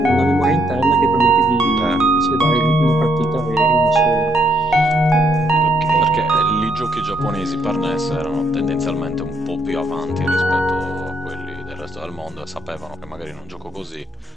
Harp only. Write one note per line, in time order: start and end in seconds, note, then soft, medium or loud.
0.00 0.10 C#3 medium
0.00 0.10 G#3 medium
0.00 1.63 C#4 medium
0.00 0.14 F4 soft
0.00 0.39 A#4 soft
0.08 2.47 F#2 medium
0.47 2.47 C#3 soft
0.85 2.82 A#3 soft
1.24 3.19 F#4 soft
1.64 4.54 C#4 soft
2.42 4.73 D#3 medium
2.82 5.20 A#3 soft
3.20 5.63 F#4 medium
3.59 5.37 D#5 soft
3.98 5.20 A#4 medium
4.74 7.24 D#3 medium
5.14 7.69 B3 medium
5.53 8.24 D#4 soft
5.93 7.69 B4 soft
6.35 8.78 F#4 soft
7.19 8.08 C#3 medium
7.63 10.85 A#3 soft
8.09 10.15 C#3 medium
8.58 10.32 G#3 soft
9.12 10.24 C#4 soft
9.67 11.95 G#4 soft
10.08 13.82 F#2 soft
10.16 13.82 C#3 soft
10.24 13.82 C#4 soft
10.32 13.82 A#4 soft
10.40 13.82 F#5 soft
10.48 13.82 A#5 soft